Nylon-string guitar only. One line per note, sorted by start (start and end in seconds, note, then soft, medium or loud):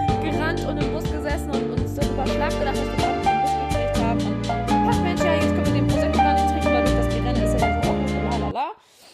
0.09 1.03 G3 medium
0.09 0.29 A#3 medium
0.09 0.29 F4 soft
0.09 0.29 A4 medium
0.32 0.77 A#3 soft
0.32 0.77 F4 medium
0.32 0.78 A4 medium
0.81 1.50 A#3 soft
0.81 1.50 F4 medium
0.81 1.50 A4 medium
1.04 1.99 D3 soft
1.52 1.85 A#3 medium
1.52 1.86 F4 medium
1.52 1.86 A4 medium
2.00 2.96 G3 medium
2.00 2.22 A#3 medium
2.00 2.22 F4 soft
2.00 2.22 A4 medium
2.25 2.70 A#3 medium
2.25 2.71 F4 medium
2.25 2.71 A4 medium
2.73 2.94 A#3 medium
2.73 2.94 F4 medium
2.73 2.95 A4 medium
2.97 3.93 D3 soft
2.97 3.63 A#3 soft
2.97 3.64 F4 medium
2.97 3.64 A4 medium
3.94 4.89 A#2 medium
3.94 4.64 G#3 medium
3.94 4.64 B3 medium
3.94 4.64 D4 medium
4.68 5.37 G#3 medium
4.68 5.37 B3 soft
4.68 5.37 D4 medium
4.92 5.86 F3 soft
5.41 5.61 G#3 medium
5.41 5.62 B3 medium
5.41 5.62 D4 medium
5.66 6.10 G3 medium
5.66 6.10 A#3 medium
5.66 6.10 D4 medium
5.90 6.84 D#3 medium
6.14 6.58 G3 medium
6.14 6.58 A#3 medium
6.14 6.58 D4 medium
6.63 7.31 G3 medium
6.63 7.31 A#3 medium
6.63 7.31 D4 medium
6.87 7.81 A#2 medium
7.35 7.79 G3 medium
7.35 7.79 A#3 medium
7.35 7.79 D4 medium
7.83 8.51 D3 medium
7.83 8.51 G#3 medium
7.83 8.51 C4 soft
7.83 8.51 F4 medium